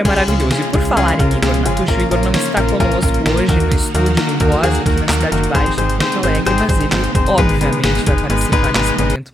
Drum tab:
CC |x---------------|----------------|----------------|----------------|
HH |xxxxxxxxxxxxxxxx|xxxxxxxxxxxxxxxx|xxxxxxxxxxxxxxxx|xxxxxxxxxxxxxxxx|
CP |----------------|----------------|------------x---|------------x---|
SD |----o-------o---|----o-------o---|----o-------o---|----o-------o---|
BD |o-----o---o-----|o-------o-o---o-|o-----o---o-----|o---------o---o-|

CC |----------------|
HH |xxxxxxxxxxxxxxxx|
CP |------------x---|
SD |----o-------o---|
BD |o-----o---o-----|